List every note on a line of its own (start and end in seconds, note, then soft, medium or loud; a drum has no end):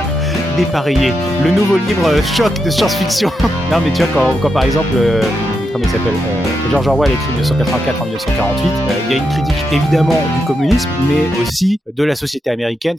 0.04 0.33 D2 medium
0.04 0.29 D3 medium
0.04 0.35 D5 medium
0.04 open hi-hat medium
0.34 0.63 E2 medium
0.34 0.64 E3 loud
0.34 snare loud
0.34 open hi-hat medium
0.38 0.68 D5 medium
0.65 open hi-hat medium
0.70 0.97 D5 medium
0.95 1.53 F2 medium
0.95 1.57 F3 loud
0.95 1.54 D5 medium
0.95 kick medium
0.95 open hi-hat medium
1.26 snare soft
1.26 open hi-hat medium
1.57 1.86 A#2 medium
1.57 1.88 A#3 loud
1.57 snare medium
1.87 2.16 F2 medium
1.87 2.17 F3 loud
1.87 snare medium
2.02 snare medium
2.17 2.46 G1 medium
2.17 2.47 G2 loud
2.17 kick loud
2.17 open hi-hat medium
2.48 2.77 G1 medium
2.48 2.73 G2 medium
2.48 3.17 D5 loud
2.48 open hi-hat medium
2.78 3.07 A1 medium
2.78 3.09 A2 medium
2.78 snare loud
2.78 open hi-hat medium
3.09 open hi-hat soft
3.17 3.41 C5 loud
3.40 3.97 F1 medium
3.40 4.00 F2 loud
3.40 4.27 C5 loud
3.40 kick loud
3.40 open hi-hat medium
3.71 snare soft
3.71 open hi-hat medium
4.00 4.30 D#2 medium
4.00 4.31 D#3 loud
4.00 snare loud
4.00 open hi-hat medium
4.27 4.61 A#4 loud
4.27 open hi-hat medium
4.32 4.60 G1 medium
4.32 4.56 G2 medium
4.61 4.90 G1 loud
4.61 4.91 G2 loud
4.61 4.91 A#4 loud
4.61 kick loud
4.61 open hi-hat medium
4.92 5.21 G1 medium
4.92 5.17 G2 medium
4.92 5.21 A#4 medium
4.92 open hi-hat medium
5.22 5.51 A1 medium
5.22 5.52 A2 loud
5.22 5.86 G4 medium
5.22 snare loud
5.22 open hi-hat medium
5.53 open hi-hat medium
5.84 6.41 F1 medium
5.84 6.44 F2 loud
5.84 6.11 F4 medium
5.84 kick medium
5.84 open hi-hat medium
6.14 snare soft
6.14 open hi-hat medium
6.44 6.73 D#2 medium
6.44 6.75 D#3 medium
6.44 snare loud
6.44 open hi-hat medium
6.75 7.04 G1 medium
6.75 7.00 G2 medium
6.75 open hi-hat medium
7.06 7.34 D2 loud
7.06 7.35 D3 loud
7.06 kick loud
7.06 open hi-hat medium
7.36 7.65 D2 medium
7.36 7.61 D3 medium
7.36 8.28 C5 medium
7.36 open hi-hat medium
7.66 7.95 E2 medium
7.66 7.97 E3 loud
7.66 snare loud
7.66 open hi-hat medium
7.98 open hi-hat medium
8.28 8.85 C2 medium
8.28 8.89 C3 loud
8.28 8.91 D5 medium
8.28 kick loud
8.28 open hi-hat medium
8.58 open hi-hat soft
8.88 9.17 A#2 medium
8.88 9.19 A#3 medium
8.88 9.20 F5 loud
8.88 snare medium
8.88 open hi-hat medium
9.19 9.47 D2 medium
9.19 9.45 D3 medium
9.19 9.48 G5 loud
9.19 open hi-hat medium
9.50 9.78 D2 medium
9.50 9.80 D3 loud
9.50 9.74 D5 loud
9.50 kick loud
9.50 open hi-hat medium
9.74 9.81 F5 medium
9.80 10.09 D2 medium
9.80 10.05 D3 medium
9.80 10.69 G5 medium
9.80 open hi-hat medium
10.10 10.39 E2 medium
10.10 10.40 E3 loud
10.10 snare loud
10.10 open hi-hat medium
10.41 open hi-hat medium
10.71 11.28 F2 medium
10.71 11.32 F3 loud
10.71 kick loud
10.71 open hi-hat medium
11.02 open hi-hat medium
11.32 11.50 A#2 medium
11.32 11.50 A#3 loud
11.32 snare medium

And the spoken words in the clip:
dépareillé. Le nouveau livre euh, choc de science-fiction. non, mais tu vois, quand, quand par exemple, euh, comment il s'appelle, euh, George Orwell écrit 1984 en 1948, euh, il y a une critique évidemment du communisme, mais aussi de la société américaine.